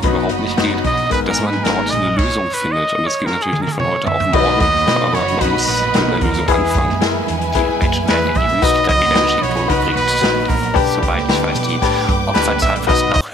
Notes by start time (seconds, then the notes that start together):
0.02 B1 F#3 B3 D#4 F#4 B4 D#5 B5, kick, closed hi-hat
0.29 F#1, closed hi-hat
0.45 snare, high conga
0.57 F#1 F#3 B3 D#4 F#4, snare, closed hi-hat, muted conga
0.73 muted conga
0.84 B2 D#5, kick, closed hi-hat, low conga
0.97 closed hi-hat
1.10 G#1 G#3 B3 D#4 A#4 B4 G#5, kick, closed hi-hat
1.30 A#4
1.37 G#2, closed hi-hat, high conga
1.47 B4
1.51 snare
1.64 G#1 G#3 B3 D#4 A#4, snare, closed hi-hat
1.79 muted conga, high conga
1.90 A#1 D#5, closed hi-hat, low conga
2.17 C#5, kick, crash
2.54 B4
2.72 D#5
3.07 C#5
3.26 A#4, snare
3.42 G#4
3.53 high tom
3.62 A#4
3.67 high tom
3.72 G#4
3.79 C#5, mid tom
4.06 E5, floor tom
4.20 floor tom
4.32 B1 D#3 F#3 B3 D#4 F#4 B4 D#5 B5, kick, crash, muted conga
4.60 D#2 D#5, kick, closed hi-hat
4.74 snare, high conga
4.86 B2 D#4 F#4 B4, snare, closed hi-hat
5.13 F#1 C#5, closed hi-hat, low conga
5.28 closed hi-hat
5.40 B1 D#4 F#4 B4, kick, closed hi-hat
5.55 muted conga
5.67 A#1 B4, closed hi-hat, high conga
5.81 snare
5.94 B1 D#4 F#4 A#4, snare, closed hi-hat
6.08 muted conga, high conga
6.21 D#2 A#4, kick, closed hi-hat, low conga
6.34 closed hi-hat
6.48 E2 E3 G#3 E4 G#4 B4 G#5, kick, closed hi-hat
6.61 muted conga
6.74 F#2, kick, closed hi-hat
6.88 snare, high conga
7.01 E4 G#4 A#4, snare, closed hi-hat
7.15 muted conga
7.27 E2, closed hi-hat, low conga
7.41 closed hi-hat
7.55 E4 G#4 B4, kick, closed hi-hat
7.68 muted picked electric bass stroke, muted conga
7.81 F#2, kick, closed hi-hat, high conga
8.08 E2 E4 G#4 B4, snare, closed hi-hat
8.22 muted conga, high conga
8.35 A#1 E5, kick, closed hi-hat, low conga
8.49 closed hi-hat
8.62 B1 D#3 F#3 D#4 F#4 B4 D#5 B5, kick, closed hi-hat, muted conga
8.89 C#2 D#5, kick, closed hi-hat
9.02 snare, high conga
9.14 D#4 F#4 B4, snare, closed hi-hat, muted conga
9.42 B1 C#5, closed hi-hat, low conga
9.57 closed hi-hat
9.68 C#2 D#4 F#4 B4, kick, closed hi-hat
9.82 muted conga
9.95 B1 B4, closed hi-hat, high conga
10.21 A#1 D#4 F#4 B4, snare, closed hi-hat
10.35 muted conga, high conga
10.49 A#1 A#4, kick, closed hi-hat, low conga
10.63 closed hi-hat
10.74 B1 D3 G3 B3 D4 G4 B4 G5 D6, kick, closed hi-hat
11.02 C#2, kick, closed hi-hat
11.15 snare, high conga
11.29 D2 D4 G4 B4, snare, closed hi-hat
11.41 muted conga
11.53 B2, closed hi-hat, low conga
11.69 closed hi-hat
11.81 A2 D4 G4 B4, kick, closed hi-hat, muted conga
12.07 G2, kick, closed hi-hat, high conga
12.34 D2 D4 G4 B4, snare, closed hi-hat
12.48 high conga
12.62 A#1 E5, kick, closed hi-hat, low conga
12.76 closed hi-hat
12.87 B1 D#3 F#3 D#4 F#4 B4 D#5 B5, kick, closed hi-hat
13.02 muted conga
13.14 C#2 D#5, kick, closed hi-hat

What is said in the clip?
überhaupt nicht geht, dass man dort eine Lösung findet. Und das geht natürlich nicht von heute auf morgen, aber man muss mit einer Lösung anfangen. Die Menschen werden in die Wüste dann wieder geschickt, wo übrigens, soweit ich weiß, die Opferzahlen fast noch